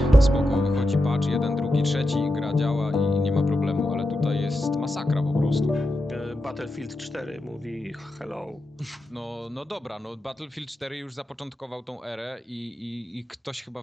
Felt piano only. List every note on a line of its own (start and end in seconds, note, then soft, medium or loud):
0.00 0.48 F#3 medium
0.00 0.49 B3 medium
0.00 0.54 D4 medium
0.00 0.54 F#4 medium
0.14 0.52 C#4 medium
0.53 2.89 G2 medium
0.93 1.70 D3 soft
1.33 2.90 A#3 soft
1.72 2.52 D3 soft
2.12 3.73 D4 soft
2.53 3.34 D3 soft
2.94 5.49 G2 medium
3.35 4.19 D3 soft
3.78 5.49 A#3 soft
4.20 5.05 D3 soft
4.63 5.49 D4 soft
5.07 5.47 D3 soft
5.35 8.76 D2 soft
5.41 8.82 A2 soft
5.48 8.90 D3 soft
5.55 8.96 A3 soft
5.62 9.03 F#4 soft
5.69 9.10 D5 soft